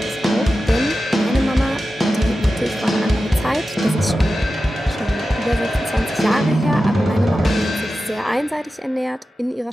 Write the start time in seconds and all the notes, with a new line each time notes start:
0.02 ride
0.24 snare, ride
0.46 kick, ride
0.68 kick, crash
0.90 ride
1.12 snare, ride
1.35 kick, ride
1.57 kick, ride
1.78 ride
2.00 snare, ride
2.22 kick, ride
2.44 kick, ride
2.66 snare, ride
2.77 snare
2.87 snare, ride
3.09 kick, ride
3.32 kick, ride
3.54 ride
3.77 snare
3.87 high tom
3.98 mid tom
4.09 floor tom
4.20 kick, crash
4.42 kick, crash
4.54 crash
4.64 kick, crash
4.76 crash
4.86 kick, crash
4.98 crash
5.09 kick, crash
5.19 crash
5.30 kick, crash
5.42 crash
5.53 kick, crash
5.65 crash
5.75 kick, crash
5.87 crash
5.97 kick, crash
6.09 crash
6.19 snare
6.30 snare
6.41 high tom
6.51 high tom
6.63 high tom
6.73 mid tom
6.84 mid tom
6.95 mid tom
7.06 mid tom
7.16 mid tom
7.27 floor tom
7.39 floor tom
7.45 kick, snare, crash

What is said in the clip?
das auch, denn meine Mama, die natürlich war eine andere Zeit, das ist schon schon über 26 Jahre her, aber meine Mama, die hat sich sehr einseitig ernährt in ihrer